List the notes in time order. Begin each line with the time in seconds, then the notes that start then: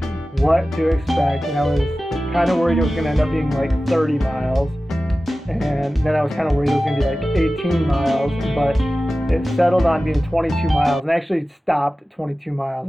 Already playing: E1
0.02 E3 B3 D4 G4, closed hi-hat
0.37 E2 D4 E4 G4, kick, closed hi-hat
0.72 E3 B3 D4 G4, closed hi-hat
0.91 D4 E4 G4, kick
1.07 E2 G5, snare, closed hi-hat
1.26 D4 E4 F#4 E5
1.41 E3 B3 D4 G4 D5, open hi-hat
1.62 E1 B4
1.76 A4, kick, closed hi-hat
1.99 G4
2.11 B1 E3 B3 D4 G4, closed hi-hat
2.16 E4
2.34 D4
2.46 snare, closed hi-hat
2.50 B3
2.66 E1 A#3
2.81 E3 A3 B3 D4 G4, kick, snare, open hi-hat
3.15 A1 C4 G4 A4, kick, closed hi-hat
3.51 A2 G3 C4 E4, closed hi-hat
3.70 C4 G4 A4, kick
3.85 A2, snare, closed hi-hat
4.05 C4 G4 A4
4.20 A2 G3 C4 E4, kick, closed hi-hat
4.40 A1
4.56 kick, closed hi-hat
4.90 E2 A2 G3 C4 E4, closed hi-hat
5.10 kick
5.26 snare, closed hi-hat
5.45 A1
5.60 A2 G3 C4 E4, snare, closed hi-hat
5.82 snare
5.96 A2 C4 G4 C5, kick, closed hi-hat
6.30 A2 G3 C4 E4, closed hi-hat
6.49 C4 G4 A4, kick
6.65 A2 G5, snare, closed hi-hat
6.83 C4 G4 C5 E5
7.00 A2 G3 C4 E4 D5, kick, closed hi-hat
7.20 A1 A4
7.36 A4, kick, closed hi-hat
7.58 G4
7.70 E2 A2 G3 C4 E4, closed hi-hat
7.90 D4, kick, snare
8.06 A3, snare, closed hi-hat
8.25 A1 A3
8.39 A2 G3 A3 C4 E4, closed hi-hat
8.74 A1 C4 G4 A4, kick, closed hi-hat
8.80 C4
9.09 A2 G3 C4 E4, closed hi-hat
9.28 C4 G4 A4, kick
9.45 A2, snare, closed hi-hat
9.63 C4 G4 B4
9.78 A2 G3 C4 E4, kick, closed hi-hat
10.00 A1
10.14 kick, closed hi-hat
10.49 E2 A2 G3 C4 E4 A5, closed hi-hat
10.69 G5, kick
10.85 D5, snare, closed hi-hat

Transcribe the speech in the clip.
what to expect. And I was kind of worried it was going to end up being like 30 miles. And then I was kind of worried it was going to be like 18 miles. But it settled on being 22 miles, and actually stopped at 22 miles.